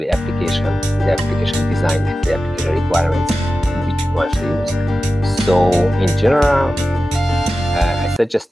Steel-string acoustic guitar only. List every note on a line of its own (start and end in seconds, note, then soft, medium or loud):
0.12 0.48 G2 medium
0.12 0.47 D3 medium
0.12 0.44 G3 medium
0.12 0.45 A#3 medium
0.12 0.45 D4 medium
0.12 0.47 G4 medium
0.45 0.64 G3 medium
0.45 0.64 A#3 medium
0.45 0.64 D4 medium
0.45 0.63 G4 medium
0.64 1.01 G3 soft
0.64 1.00 A#3 soft
0.64 0.99 D4 soft
0.64 0.99 G4 medium
1.00 1.17 G3 soft
1.00 1.18 A#3 soft
1.00 1.17 D4 soft
1.00 1.18 G4 medium
1.18 1.53 G2 medium
1.18 1.53 D3 medium
1.18 1.52 G3 medium
1.18 1.52 A#3 medium
1.18 1.53 D4 medium
1.18 1.54 G4 medium
1.53 1.70 G3 medium
1.53 1.71 A#3 medium
1.53 1.71 D4 medium
1.53 1.70 G4 medium
1.71 2.06 G3 soft
1.71 2.05 A#3 soft
1.71 2.05 D4 soft
1.71 2.04 G4 medium
2.05 2.23 G3 soft
2.05 2.23 A#3 soft
2.05 2.24 D4 soft
2.05 2.23 G4 medium
2.23 2.56 F3 medium
2.23 2.57 C4 medium
2.23 2.58 D4 medium
2.23 2.58 A4 medium
2.57 2.75 F3 medium
2.57 2.76 C4 medium
2.57 2.76 D4 medium
2.57 2.75 A4 medium
2.76 3.12 C4 soft
2.76 3.11 D4 soft
2.76 3.11 A4 medium
3.12 3.28 C4 soft
3.12 3.28 D4 medium
3.12 3.28 A4 medium
3.29 3.62 F3 medium
3.29 3.63 C4 medium
3.29 3.64 D4 medium
3.29 3.64 A4 medium
3.64 3.81 F3 medium
3.64 3.81 C4 medium
3.64 3.81 D4 medium
3.64 3.80 A4 medium
3.81 4.17 C4 soft
3.81 4.16 D4 soft
3.81 4.15 A4 medium
4.16 4.34 C4 soft
4.16 4.34 D4 medium
4.16 4.33 A4 medium
4.34 4.68 G2 medium
4.34 4.69 D3 medium
4.34 4.68 G3 medium
4.34 4.69 A#3 medium
4.34 4.69 D4 medium
4.34 4.69 G4 medium
4.69 4.86 G3 medium
4.69 4.86 A#3 medium
4.69 4.86 D4 medium
4.69 4.86 G4 medium
4.87 5.22 G3 soft
4.87 5.22 A#3 medium
4.87 5.21 D4 medium
4.87 5.21 G4 medium
5.22 5.38 G3 soft
5.22 5.38 A#3 soft
5.22 5.39 D4 soft
5.22 5.38 G4 medium
5.39 5.73 G2 medium
5.39 5.73 D3 medium
5.39 5.71 G3 medium
5.39 5.72 A#3 medium
5.39 5.73 D4 medium
5.39 5.74 G4 medium
5.73 5.90 G3 medium
5.73 5.90 A#3 medium
5.73 5.91 D4 medium
5.73 5.90 G4 medium
5.92 6.26 G3 soft
5.92 6.24 A#3 soft
5.92 6.24 D4 soft
5.92 6.24 G4 medium
6.25 6.42 G3 soft
6.25 6.42 A#3 soft
6.25 6.42 D4 soft
6.25 6.42 G4 medium
6.42 6.76 F3 medium
6.42 6.76 C4 medium
6.42 6.77 D4 medium
6.42 6.78 A4 medium
6.77 6.94 F3 medium
6.77 6.95 C4 medium
6.77 6.95 D4 medium
6.77 6.94 A4 medium
6.95 7.30 C4 soft
6.95 7.29 D4 medium
6.95 7.28 A4 medium
7.29 7.47 C4 soft
7.29 7.47 D4 soft
7.29 7.46 A4 medium
7.48 7.81 F3 medium
7.48 7.81 C4 medium
7.48 7.82 D4 medium
7.48 7.83 A4 medium
7.82 7.99 F3 medium
7.82 7.99 C4 medium
7.82 7.98 D4 medium
7.82 7.97 A4 medium
7.99 8.16 C4 soft
7.99 8.16 D4 medium
7.99 8.16 A4 medium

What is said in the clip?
the application and the application design and the application requirements which wants to use so in general uh, i suggest